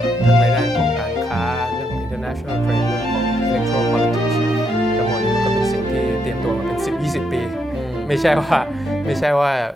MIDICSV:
0, 0, Header, 1, 6, 480
1, 0, Start_track
1, 0, Key_signature, -2, "major"
1, 0, Tempo, 372439
1, 284, Time_signature, 6, 3, 24, 8
1, 6046, Key_signature, -1, "major"
1, 6527, Tempo, 385356
1, 8927, Tempo, 373832
1, 11797, End_track
2, 0, Start_track
2, 0, Title_t, "Violin section"
2, 0, Program_c, 0, 48
2, 40, Note_on_c, 0, 75, 79
2, 136, Note_off_c, 0, 75, 0
2, 282, Note_on_c, 0, 77, 97
2, 750, Note_off_c, 0, 77, 0
2, 761, Note_on_c, 0, 79, 89
2, 1001, Note_off_c, 0, 79, 0
2, 1001, Note_on_c, 0, 77, 87
2, 1242, Note_off_c, 0, 77, 0
2, 1242, Note_on_c, 0, 75, 77
2, 1485, Note_off_c, 0, 75, 0
2, 1490, Note_on_c, 0, 77, 66
2, 1538, Note_off_c, 0, 77, 0
2, 1621, Note_on_c, 0, 79, 62
2, 1730, Note_on_c, 0, 81, 71
2, 1733, Note_off_c, 0, 79, 0
2, 2460, Note_off_c, 0, 81, 0
2, 3198, Note_on_c, 0, 77, 76
2, 3294, Note_off_c, 0, 77, 0
2, 3435, Note_on_c, 0, 81, 75
2, 3671, Note_off_c, 0, 81, 0
2, 3673, Note_on_c, 0, 79, 77
2, 3910, Note_off_c, 0, 79, 0
2, 3919, Note_on_c, 0, 81, 81
2, 4395, Note_off_c, 0, 81, 0
2, 4398, Note_on_c, 0, 77, 77
2, 4628, Note_off_c, 0, 77, 0
2, 4628, Note_on_c, 0, 79, 78
2, 5093, Note_off_c, 0, 79, 0
2, 5099, Note_on_c, 0, 77, 89
2, 5195, Note_off_c, 0, 77, 0
2, 5330, Note_on_c, 0, 75, 84
2, 6027, Note_off_c, 0, 75, 0
2, 6044, Note_on_c, 0, 77, 80
2, 6524, Note_off_c, 0, 77, 0
2, 6526, Note_on_c, 0, 79, 80
2, 6756, Note_off_c, 0, 79, 0
2, 6756, Note_on_c, 0, 81, 81
2, 7225, Note_off_c, 0, 81, 0
2, 7233, Note_on_c, 0, 79, 67
2, 7474, Note_on_c, 0, 72, 54
2, 7476, Note_off_c, 0, 79, 0
2, 8660, Note_off_c, 0, 72, 0
2, 9163, Note_on_c, 0, 77, 29
2, 9241, Note_off_c, 0, 77, 0
2, 9402, Note_on_c, 0, 77, 29
2, 9481, Note_off_c, 0, 77, 0
2, 9893, Note_on_c, 0, 77, 31
2, 9970, Note_off_c, 0, 77, 0
2, 10126, Note_on_c, 0, 77, 29
2, 10204, Note_off_c, 0, 77, 0
2, 10605, Note_on_c, 0, 79, 32
2, 10683, Note_off_c, 0, 79, 0
2, 10857, Note_on_c, 0, 79, 33
2, 10932, Note_off_c, 0, 79, 0
2, 11330, Note_on_c, 0, 79, 30
2, 11406, Note_off_c, 0, 79, 0
2, 11573, Note_on_c, 0, 79, 33
2, 11648, Note_off_c, 0, 79, 0
2, 11797, End_track
3, 0, Start_track
3, 0, Title_t, "Violin section"
3, 0, Program_c, 1, 48
3, 0, Note_on_c, 1, 72, 75
3, 1001, Note_off_c, 1, 72, 0
3, 1005, Note_on_c, 1, 70, 65
3, 1730, Note_on_c, 1, 69, 55
3, 1731, Note_off_c, 1, 70, 0
3, 2804, Note_off_c, 1, 69, 0
3, 3917, Note_on_c, 1, 72, 60
3, 4580, Note_off_c, 1, 72, 0
3, 4623, Note_on_c, 1, 70, 71
3, 5331, Note_on_c, 1, 67, 65
3, 5336, Note_off_c, 1, 70, 0
3, 5565, Note_off_c, 1, 67, 0
3, 5579, Note_on_c, 1, 65, 57
3, 5811, Note_on_c, 1, 67, 59
3, 5812, Note_off_c, 1, 65, 0
3, 6047, Note_off_c, 1, 67, 0
3, 6056, Note_on_c, 1, 69, 73
3, 7462, Note_off_c, 1, 69, 0
3, 7477, Note_on_c, 1, 69, 51
3, 8543, Note_off_c, 1, 69, 0
3, 9165, Note_on_c, 1, 72, 27
3, 9244, Note_off_c, 1, 72, 0
3, 9397, Note_on_c, 1, 72, 29
3, 9477, Note_off_c, 1, 72, 0
3, 9882, Note_on_c, 1, 72, 32
3, 9961, Note_off_c, 1, 72, 0
3, 10132, Note_on_c, 1, 72, 29
3, 10209, Note_off_c, 1, 72, 0
3, 10609, Note_on_c, 1, 72, 28
3, 10686, Note_off_c, 1, 72, 0
3, 10845, Note_on_c, 1, 72, 31
3, 10922, Note_off_c, 1, 72, 0
3, 11325, Note_on_c, 1, 72, 33
3, 11402, Note_off_c, 1, 72, 0
3, 11555, Note_on_c, 1, 72, 33
3, 11634, Note_off_c, 1, 72, 0
3, 11797, End_track
4, 0, Start_track
4, 0, Title_t, "Cello section"
4, 0, Program_c, 2, 48
4, 0, Note_on_c, 2, 46, 78
4, 134, Note_off_c, 2, 46, 0
4, 285, Note_on_c, 2, 46, 78
4, 850, Note_off_c, 2, 46, 0
4, 999, Note_on_c, 2, 39, 69
4, 1575, Note_off_c, 2, 39, 0
4, 1735, Note_on_c, 2, 41, 58
4, 2310, Note_off_c, 2, 41, 0
4, 2464, Note_on_c, 2, 36, 50
4, 2561, Note_off_c, 2, 36, 0
4, 2713, Note_on_c, 2, 38, 49
4, 2809, Note_off_c, 2, 38, 0
4, 2957, Note_on_c, 2, 39, 48
4, 3191, Note_off_c, 2, 39, 0
4, 3199, Note_on_c, 2, 46, 53
4, 3870, Note_off_c, 2, 46, 0
4, 3920, Note_on_c, 2, 45, 55
4, 4617, Note_off_c, 2, 45, 0
4, 4638, Note_on_c, 2, 46, 58
4, 6050, Note_off_c, 2, 46, 0
4, 6051, Note_on_c, 2, 45, 57
4, 6714, Note_off_c, 2, 45, 0
4, 6764, Note_on_c, 2, 46, 50
4, 7480, Note_off_c, 2, 46, 0
4, 7481, Note_on_c, 2, 48, 44
4, 8204, Note_on_c, 2, 64, 61
4, 8205, Note_off_c, 2, 48, 0
4, 8300, Note_off_c, 2, 64, 0
4, 8446, Note_on_c, 2, 65, 54
4, 8682, Note_off_c, 2, 65, 0
4, 8686, Note_on_c, 2, 67, 55
4, 8807, Note_off_c, 2, 67, 0
4, 8821, Note_on_c, 2, 64, 52
4, 8866, Note_off_c, 2, 64, 0
4, 8926, Note_on_c, 2, 65, 45
4, 9401, Note_off_c, 2, 65, 0
4, 9408, Note_on_c, 2, 64, 43
4, 9648, Note_on_c, 2, 62, 46
4, 9651, Note_off_c, 2, 64, 0
4, 9888, Note_on_c, 2, 60, 41
4, 9891, Note_off_c, 2, 62, 0
4, 10131, Note_off_c, 2, 60, 0
4, 10132, Note_on_c, 2, 65, 48
4, 10228, Note_off_c, 2, 65, 0
4, 10373, Note_on_c, 2, 64, 49
4, 10841, Note_off_c, 2, 64, 0
4, 10848, Note_on_c, 2, 62, 45
4, 11088, Note_off_c, 2, 62, 0
4, 11089, Note_on_c, 2, 60, 47
4, 11328, Note_off_c, 2, 60, 0
4, 11329, Note_on_c, 2, 62, 45
4, 11563, Note_off_c, 2, 62, 0
4, 11571, Note_on_c, 2, 64, 50
4, 11686, Note_off_c, 2, 64, 0
4, 11693, Note_on_c, 2, 60, 42
4, 11797, Note_off_c, 2, 60, 0
4, 11797, End_track
5, 0, Start_track
5, 0, Title_t, "Viola section"
5, 0, Program_c, 3, 48
5, 52, Note_on_c, 3, 60, 72
5, 52, Note_on_c, 3, 65, 70
5, 226, Note_off_c, 3, 60, 0
5, 226, Note_off_c, 3, 65, 0
5, 766, Note_on_c, 3, 65, 64
5, 767, Note_on_c, 3, 62, 64
5, 942, Note_off_c, 3, 62, 0
5, 942, Note_off_c, 3, 65, 0
5, 1485, Note_on_c, 3, 60, 51
5, 1487, Note_on_c, 3, 67, 53
5, 1667, Note_off_c, 3, 60, 0
5, 1668, Note_off_c, 3, 67, 0
5, 2220, Note_on_c, 3, 65, 51
5, 2222, Note_on_c, 3, 60, 47
5, 2399, Note_off_c, 3, 65, 0
5, 2400, Note_off_c, 3, 60, 0
5, 2952, Note_on_c, 3, 60, 44
5, 2954, Note_on_c, 3, 65, 47
5, 3132, Note_off_c, 3, 60, 0
5, 3132, Note_off_c, 3, 65, 0
5, 3185, Note_on_c, 3, 65, 56
5, 3188, Note_on_c, 3, 62, 49
5, 3864, Note_off_c, 3, 62, 0
5, 3907, Note_on_c, 3, 60, 51
5, 4575, Note_off_c, 3, 65, 0
5, 4622, Note_on_c, 3, 65, 60
5, 4625, Note_off_c, 3, 60, 0
5, 4626, Note_on_c, 3, 62, 60
5, 5321, Note_off_c, 3, 65, 0
5, 5338, Note_off_c, 3, 62, 0
5, 5344, Note_on_c, 3, 63, 61
5, 5344, Note_on_c, 3, 67, 57
5, 6048, Note_off_c, 3, 63, 0
5, 6048, Note_off_c, 3, 67, 0
5, 6051, Note_on_c, 3, 65, 57
5, 6053, Note_on_c, 3, 57, 54
5, 6714, Note_off_c, 3, 65, 0
5, 6715, Note_off_c, 3, 57, 0
5, 6763, Note_on_c, 3, 67, 53
5, 6764, Note_on_c, 3, 55, 53
5, 7471, Note_on_c, 3, 57, 43
5, 7472, Note_on_c, 3, 65, 46
5, 7479, Note_off_c, 3, 67, 0
5, 7480, Note_off_c, 3, 55, 0
5, 8199, Note_on_c, 3, 55, 41
5, 8200, Note_off_c, 3, 57, 0
5, 8200, Note_off_c, 3, 65, 0
5, 8202, Note_on_c, 3, 64, 42
5, 8675, Note_off_c, 3, 55, 0
5, 8686, Note_off_c, 3, 64, 0
5, 9159, Note_on_c, 3, 57, 28
5, 9239, Note_off_c, 3, 57, 0
5, 9406, Note_on_c, 3, 57, 31
5, 9484, Note_off_c, 3, 57, 0
5, 9882, Note_on_c, 3, 57, 32
5, 9961, Note_off_c, 3, 57, 0
5, 10129, Note_on_c, 3, 57, 28
5, 10207, Note_off_c, 3, 57, 0
5, 10609, Note_on_c, 3, 58, 29
5, 10686, Note_off_c, 3, 58, 0
5, 10850, Note_on_c, 3, 58, 31
5, 10927, Note_off_c, 3, 58, 0
5, 11326, Note_on_c, 3, 58, 33
5, 11403, Note_off_c, 3, 58, 0
5, 11567, Note_on_c, 3, 58, 32
5, 11643, Note_off_c, 3, 58, 0
5, 11797, End_track
6, 0, Start_track
6, 0, Title_t, "Double bass section"
6, 0, Program_c, 4, 48
6, 0, Note_on_c, 4, 34, 94
6, 135, Note_off_c, 4, 34, 0
6, 285, Note_on_c, 4, 34, 89
6, 850, Note_off_c, 4, 34, 0
6, 1003, Note_on_c, 4, 39, 74
6, 1577, Note_off_c, 4, 39, 0
6, 1729, Note_on_c, 4, 29, 60
6, 2306, Note_off_c, 4, 29, 0
6, 2467, Note_on_c, 4, 36, 59
6, 3042, Note_off_c, 4, 36, 0
6, 3195, Note_on_c, 4, 34, 57
6, 3867, Note_off_c, 4, 34, 0
6, 3918, Note_on_c, 4, 33, 64
6, 4616, Note_off_c, 4, 33, 0
6, 4627, Note_on_c, 4, 34, 63
6, 6043, Note_on_c, 4, 33, 61
6, 6045, Note_off_c, 4, 34, 0
6, 6709, Note_off_c, 4, 33, 0
6, 6759, Note_on_c, 4, 34, 60
6, 7477, Note_off_c, 4, 34, 0
6, 7477, Note_on_c, 4, 36, 50
6, 8686, Note_off_c, 4, 36, 0
6, 8920, Note_on_c, 4, 41, 36
6, 9529, Note_off_c, 4, 41, 0
6, 9649, Note_on_c, 4, 36, 37
6, 10251, Note_off_c, 4, 36, 0
6, 10369, Note_on_c, 4, 36, 38
6, 10968, Note_off_c, 4, 36, 0
6, 11090, Note_on_c, 4, 31, 44
6, 11686, Note_off_c, 4, 31, 0
6, 11797, End_track
0, 0, End_of_file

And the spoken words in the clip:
ทั้งในด้านของการค้า เรื่องของ international trade เรื่องของ electoral politics ทั้งหมดนี้มันก็เป็นสิ่งที่เตรียมตัวมาเป็น 10-20 ปี อืมไม่ใช่ว่าไม่ใช่ว่า